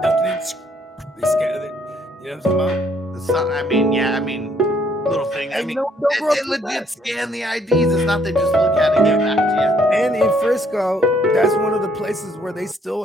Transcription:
\new Staff \with { instrumentName = "Felt piano" } { \time 6/8 \key e \major \tempo 4. = 48 << { e''4. dis''4. | cis''4 b'8 a'4 gis'8 | cis''4. r4. | b'8. cis''16 e''16 dis''16 e''8 fis''16 e''16 dis''8 |
cis''4 b'16 a'16 gis'4. | } \\ { <b dis' gis'>2. | fis,4. <a cis' gis'>4.~ | <a cis' gis'>2. | e,4. <gis dis' gis'>4.~ |
<gis dis' gis'>2. | } >> }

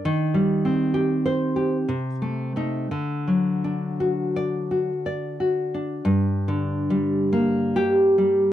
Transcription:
\new Staff \with { instrumentName = "Nylon-string guitar" } { \time 3/4 \key g \minor \tempo 4 = 64 << { r4 \tuplet 3/2 { r8 c''4 r4 ees'8 } | r4 \tuplet 3/2 { r8 d''4 } r4 | r2 g'4 | } \\ { \tuplet 3/2 { ees8 g8 c'8 g'4 g'8 c8 a8 a8 } | \tuplet 3/2 { d8 fis8 d'8 fis'4 fis'8 d''8 fis'8 d'8 } | g,8 d8 g8 bes4 g8 | } >> }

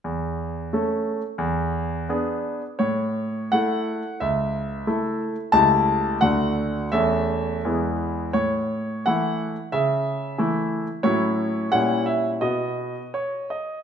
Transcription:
<<
  \new Staff \with { instrumentName = "Grand piano" } { \time 2/4 \key a \major \tempo 4 = 87 r2 | r2 | cis''4 fis''4 | e''4. r8 |
a''4 fis''4 | e''4 r4 | cis''4 fis''4 | e''4. r8 |
\key b \mixolydian cis''4 fis''8 e''8 | dis''4 cis''8 dis''8 | }
  \new Staff \with { instrumentName = "Grand piano" } { \time 2/4 \key a \major e,4 <a cis' a'>4 | e,4 <b d' gis'>4 | a,4 <a e' a'>4 | cis,4 <a e' a'>4 |
<cis, a e' g'>4 <d, a d' fis'>4 | <e, a cis' a'>4 <e, gis b e'>4 | a,4 <e a e'>4 | cis4 <e a e'>4 |
\key b \mixolydian <a, fis cis' e'>4 <ais, g cis' e'>4 | <b, b fis'>4 r4 | }
>>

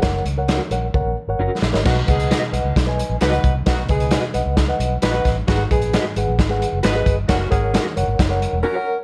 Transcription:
<<
  \new Staff \with { instrumentName = "Reed electric piano" } { \time 4/4 \key b \major \tempo 4 = 132 <ais' cis'' fis''>8 r16 <ais' cis'' fis''>8 r16 <ais' cis'' fis''>16 r16 <ais' cis'' fis''>8 r16 <ais' cis'' fis''>8 r8 <ais' cis'' dis''>16 | <b' dis'' fis''>16 r16 <b' dis'' fis''>8 r8 <b' dis'' fis''>8 r16 <b' dis'' gis''>8 r8 <b' dis'' fis''>8 r16 | <b' dis'' fis''>16 r16 <b' dis'' gis''>8 r8 <b' dis'' fis''>8 r16 <b' dis'' fis''>8 r8 <b' dis'' fis''>8 r16 | <gis' b' fis''>16 r16 <gis' b' gis''>8 r8 <gis' b' fis''>8 r16 <gis' b' fis''>8 r8 <gis' b' dis''>8 r16 |
<ais' cis'' fis''>16 r16 <ais' cis'' fis''>8 r8 <ais' cis'' fis''>8 r16 <ais' cis'' fis''>8 r8 <ais' cis'' fis''>8 r16 | }
  \new Staff \with { instrumentName = "Reed electric piano" } { \clef bass \time 4/4 \key b \major r1 | b,4. r2 r8 | b,4. r2 r8 | gis,4. r2 r8 |
r1 | }
  \new Staff \with { instrumentName = "Clean electric guitar" } { \time 4/4 \key b \major r4 <cis' fis' ais'>8 r4. <cis' fis' ais'>8 r8 | r4 <fis' b' dis''>8 r4. <fis' b' dis''>8 r8 | r4 <fis' b' dis''>8 r4. <fis' b' dis''>8 r8 | r4 <fis' b' dis''>8 r4. <fis' b' dis''>8 r8 |
r4 <cis' fis' ais'>8 r4. <cis' fis' ais'>8 r8 | }
  \new Staff \with { instrumentName = "Saxophone section" } { \time 4/4 \key b \major r1 | <b dis' fis'>8 <b dis' gis'>4 r4. <dis' fis' b'>8. r16 | <b dis' fis'>8 <b dis' gis'>4 r4. <dis' fis' b'>8. r16 | <b dis' fis'>8 <b dis' gis'>4 r4. <fis' gis' b'>8. r16 |
<ais cis' fis'>8 <ais cis' gis'>4 r4. <cis' fis' ais'>8. r16 | }
  \new Staff \with { instrumentName = "Fingered electric bass" } { \clef bass \time 4/4 \key b \major fis,,8 cis,4 ais,,8 cis,16 ais,,16 r16 gis,,16 fis,,16 r16 ais,,16 gis,,16 | b,,8 cis,8. r16 b,,16 cis,16 b,,8. ais,,16 cis,8 c,8 | b,,8 cis,8. r16 b,,16 cis,8. b,,8 ais,,8 a,,8 | gis,,8 ais,,8. r16 gis,,16 ais,,16 gis,,8. fis,,16 gis,,8 g,,8 |
fis,,8 gis,,8. r16 fis,,16 gis,,16 fis,,8. e,,16 r4 | }
  \new DrumStaff \with { instrumentName = "Drums" } \drummode { \time 4/4 <hh bd sn>8 hh8 <hh sn>8 hh8 bd4 r8 sn16 sn16 | <cymc bd sn>8 <hh bd>16 hh16 <hh sn>8 hh8 <hh bd sn>8 hh8 <hh sn>16 hh16 <hh bd>8 | <hh bd sn>8 <hh bd>16 hh16 <hh sn>8 hh8 <hh bd sn>8 hh8 <hh sn>8 <hh bd sn>8 | <hh bd sn>8 <hh bd>16 hh16 <hh sn>8 hh8 <hh bd sn>8 hh8 <hh sn>8 <hh bd>8 |
<hh bd sn>8 <hh bd>8 <hh sn>8 hh8 <hh bd sn>8 hh8 r4 | }
>>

